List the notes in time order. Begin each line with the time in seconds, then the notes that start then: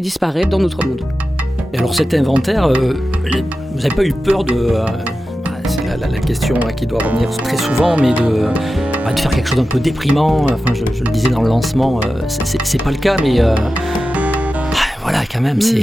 0.43 D#2 D#3 D#4 D#5, high conga, high timbale
0.62 high conga
0.81 G3 G4 A#4, high conga, high timbale, claves
1.00 C2 D#3 D#4 D#5, high conga
1.20 high conga, high timbale
1.39 G3 G4 A#4, high conga, high timbale, claves
1.58 F2, high conga, low timbale
1.79 F3 F4 F5, high timbale
1.97 high conga, high timbale, claves
2.17 A#3 A#4 C5, high conga
2.36 high conga, high timbale
2.55 B1 D#3 D#4 D#5, high conga
2.75 F#3 F#4 A4, high conga, high timbale, claves
2.94 C#2 F#3 F#4 A4, high conga
3.13 D#2, high conga, high timbale
3.32 D#3 D#4 D#5, high conga, high timbale, claves
3.52 D#3 D#4 D#5, high conga, high timbale
3.72 high conga
3.90 G3 G4 A#4, high conga, high timbale, claves
4.10 C2 D#3 D#4 D#5, high conga
4.30 high conga, high timbale
4.49 G3 G4 A#4, high conga, high timbale, claves
4.68 F2, high conga, low timbale
4.87 F3 F4 F5, high conga, high timbale
5.07 high conga, high timbale, claves
5.26 A#3 A#4 C5, high conga
5.46 high conga, high timbale
5.65 B1 D#3 D#4 D#5, high conga, high timbale
5.78 high timbale
5.84 F#3 F#4 A4, high conga, claves
6.03 B1 F#3 F#4 A4, low conga, high timbale
6.17 low timbale
6.23 A#1, low conga
6.42 D3 D4 D5, low conga, low timbale, claves
6.55 low timbale
6.61 D3 D4 D5, high bongo, high conga, high timbale
6.81 high bongo, high conga
7.00 F2 D3 A3 D4 D5, high bongo, high conga, high timbale, claves
7.20 A#2 F3 F4 A4, high bongo, high conga
7.39 A2 C4, high bongo, high conga, high timbale
7.58 A#2 F3 D4 F4 A4, high bongo, high conga, high timbale, claves
7.77 F2, high bongo, low bongo, high conga, low timbale
7.98 C3 D#3 D#4 D#5, high timbale
8.16 high bongo, high conga, high timbale, claves
8.28 G2 A#3
8.36 G#2 D#3 C4 D#4 D#5, high bongo, high conga
8.55 high bongo, high conga, high timbale
8.74 E2 G#2 G#3 C#4 G#4 B4, high conga
8.93 high bongo, high conga, high timbale, claves
9.13 E2 E3 E4 E5, high bongo, high conga
9.31 D#2 D3 E4, high bongo, low bongo, high conga, high timbale, low timbale
9.51 high bongo, high timbale, claves
9.71 D#3 D#4 D#5, high bongo, high conga, high timbale
9.91 high bongo, high conga
10.09 D#3 D#4 D#5, high bongo, high conga, high timbale, claves
10.28 A#1 G3 G4 A#4, high bongo, high conga
10.48 high bongo, high conga, high timbale
10.67 G3 G4 A#4, high bongo, high conga, high timbale, claves
10.86 A1, high bongo, low bongo, high conga
11.06 D#3 D#4 D#5, high timbale
11.25 high bongo, high conga, high timbale, claves
11.44 D#3 D#4 D#5, high bongo, high conga
11.63 high bongo, high conga, high timbale
11.82 D2 F#3 F#4 A4, high conga
12.02 high bongo, high conga, high timbale, claves
12.21 A1 D3 D4 D5, high bongo, high conga
12.40 G1 D3 D4 D5, high bongo, low bongo, high conga, high timbale
12.60 high bongo, high timbale, claves
12.79 D3 D4 D5, high bongo, high conga, high timbale
12.99 high bongo, high conga
13.17 A2 D3 C4 D4 D5, high bongo, high conga, high timbale, claves
13.36 D2 F3 F4 G4, high bongo, high conga
13.56 C3 D#4, high bongo, high conga, high timbale
13.69 C3 E4
13.75 D3 F3 F4 G4, high bongo, high conga, high timbale, claves
13.95 C2, high bongo, low bongo, high conga, low timbale
14.14 D#3 D#4 G4 D#5, high conga, high timbale
14.34 high bongo, high conga, high timbale, claves
14.53 C3 D#3 D#4 D#5, high bongo, high conga
14.72 high bongo, high timbale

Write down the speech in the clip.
disparaît dans notre monde. Et alors cet inventaire, euh, vous n'avez pas eu peur de... Euh, bah, c'est la, question hein, qui doit revenir très souvent, mais de, bah, de faire quelque chose d'un peu déprimant. Enfin, je, le disais dans le lancement, euh, c'est pas le cas, mais... Ah, voilà, quand même, c'est...